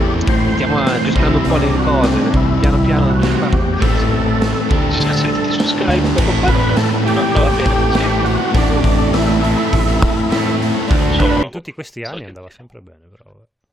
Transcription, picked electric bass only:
Already playing: E2
0.28 A2
1.16 C2
1.46 C2
2.34 C2
2.64 C2
3.53 E2
3.82 A1
4.71 D2
5.00 D3
5.88 D2
6.19 A1
6.47 A2
7.36 A1
7.66 A1
8.54 A1
8.84 A1
9.73 A1
10.02 A2
10.90 D2
11.20 D3

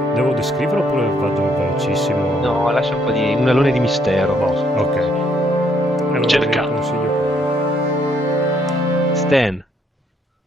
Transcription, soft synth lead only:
0.00 A4
0.56 G4
1.57 C5
1.65 B4
2.72 C5
3.81 C5
6.00 A4
7.08 C5
8.20 C5

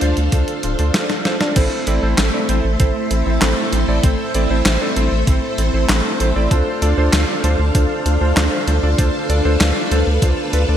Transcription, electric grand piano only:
0.02 D4 F4 A4 C5
0.33 D4 F4 A4 C5
0.64 D4 F4 A4 C5
0.79 D4 F4 A4 C5
0.95 D4 F4 A4 C5
1.26 D4 F4 A4 C5
1.41 D4 F4 A4 D5
1.56 C4 E4 A4 C5
1.87 C4 E4 A4 D5
2.03 C4 E4 A4 C5
2.34 C4 E4 A4 D5
2.49 C4 E4 A4 C5
2.80 C4 E4 A4 C5
3.11 C4 E4 A4 C5
3.26 C4 E4 A4 C5
3.42 C4 E4 A4 C5
3.73 C4 E4 A4 C5
3.88 C4 E4 A4 D5
4.04 C4 E4 A4 C5
4.35 C4 E4 A4 D5
4.50 C4 E4 A4 C5
4.81 C4 E4 A4 D5
4.97 C4 E4 A4 C5
5.27 C4 E4 A4 C5
5.58 C4 E4 A4 C5
5.74 C4 E4 A4 C5
5.89 C4 E4 A4 C5
6.20 C4 E4 A4 C5
6.36 C4 E4 A4 D5
6.51 D4 F4 A4 C5
6.82 D4 F4 A4 D5
6.98 D4 F4 A4 C5
7.29 D4 F4 A4 D5
7.44 D4 F4 A4 C5
7.75 D4 F4 A4 C5
8.06 D4 F4 A4 C5
8.21 D4 F4 A4 C5
8.37 D4 F4 A4 C5
8.68 D4 F4 A4 C5
8.83 D4 F4 A4 D5
8.99 D4 F4 A4 C5
9.30 D4 F4 A4 D5
9.45 D4 F4 A4 C5
9.76 D4 F4 A4 D5
9.92 D4 F4 A4 C5
10.22 D4 F4 A4 C5
10.53 D4 F4 A4 B4
10.69 D4 F4 A4 D5

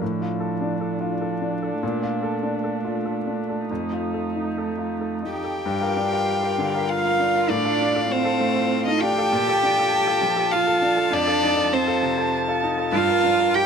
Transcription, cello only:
Already playing: F3
1.82 A3
5.33 G4
6.90 F4
7.49 D4
8.10 C4
8.88 D#4
9.01 G4
10.53 F4
11.14 D4
11.73 C4
12.94 F4
13.56 G4

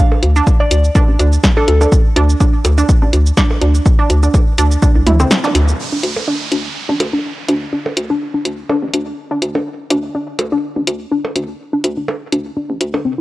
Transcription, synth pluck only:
0.36 D4
0.60 D4
0.95 D4
1.20 D4
1.57 D4
1.81 D4
2.16 D4
2.40 D4
2.78 D4
3.02 D4
3.37 D4
3.61 D4
3.99 D4
4.23 D4
4.58 D4
4.82 D4
5.06 E4
5.20 C4
5.44 D4
5.92 D4
6.28 D4
6.52 D4
6.89 D4
7.13 D4
7.49 D4
7.73 D4
8.10 D4
8.34 D4
8.69 D4
8.94 D4
9.31 D4
9.55 D4
9.90 D4
10.15 D4
10.52 D4
10.76 D4
11.11 D4
11.36 D4
11.73 D4
11.97 D4
12.32 D4
12.57 D4
12.94 D4
13.05 C4

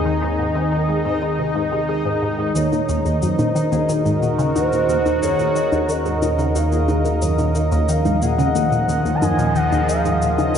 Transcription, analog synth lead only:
2.56 C#5
3.23 C5
3.89 A#4
4.56 C5
5.23 C#5
5.90 D#5
6.56 F5
7.56 D#5
7.89 F5
8.22 F#5
9.15 A#5
9.22 G#5
9.56 F#5
9.89 F5

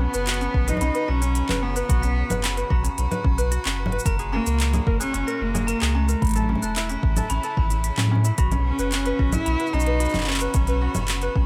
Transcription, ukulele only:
0.00 C#4
0.14 B4
0.27 F#4
0.41 C#4
0.68 B4
0.81 C#4
0.94 B4
1.08 F#4
1.22 C#4
1.49 B4
1.62 C#4
1.76 B4
1.89 F#4
2.03 C#4
2.30 B4
2.43 C#4
2.57 B4
2.70 F#4
2.83 C#4
3.11 B4
3.24 C#4
3.38 B4
3.51 F#4
3.65 C#4
3.92 B4
4.05 A#4
4.19 G#4
4.32 C#4
4.46 A#4
4.73 G#4
4.87 A#4
5.00 G#4
5.13 C#4
5.27 A#4
5.54 G#4
5.68 A#4
5.81 G#4
5.95 C#4
6.08 A#4
6.35 A4
6.49 C#4
6.63 A4
6.76 E4
6.90 C#4
7.17 A4
7.30 C#4
7.44 A4
7.57 E4
7.71 E4
7.98 C#4
8.11 C#4
8.25 E4
8.38 F#4
8.52 C#4
8.79 B4
8.92 C#4
9.06 B4
9.19 F#4
9.33 C#4
9.60 B4
9.73 C#4
9.87 B4
10.00 F#4
10.14 C#4
10.41 B4
10.54 C#4
10.68 B4
10.82 F#4
10.95 C#4
11.22 B4
11.36 C#4

